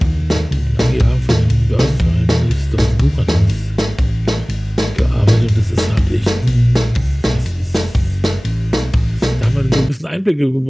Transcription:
0.01 D#2, kick, ride
0.30 snare, ride
0.51 C#2, ride
0.79 B1, snare, ride
1.00 B1, kick, ride
1.29 D#2, snare, ride
1.49 C#2, ride
1.78 B1, snare, ride
2.00 E2, kick, ride
2.29 snare, ride
2.49 C#2, ride
2.78 B1, kick, snare, ride
2.99 D2, kick, ride
3.27 E2, snare, ride
3.48 G#1, ride
3.78 snare, ride
3.98 A1, kick, ride
4.28 snare, ride
4.48 G#1, ride
4.78 snare, ride
4.98 B1, kick, ride
5.26 A1, snare, ride
5.47 F1, ride
5.78 snare, ride
5.97 F#1, kick, ride
6.26 snare, ride
6.47 A#1, ride
6.75 snare, ride
6.95 C#2, kick, ride
7.24 B1, snare, ride
7.45 F1, ride
7.75 snare, ride
7.95 F#1, kick, ride
8.24 snare, ride
8.44 A1, ride
8.73 B1, snare, ride
8.93 A1, kick, ride
9.22 B1, snare, ride
9.43 A1, ride
9.72 snare, ride

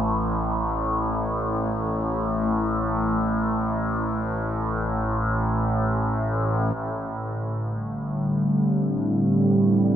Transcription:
Already playing: A1 A2
6.75 A1 A2
7.14 D3
7.66 G3
8.30 C4

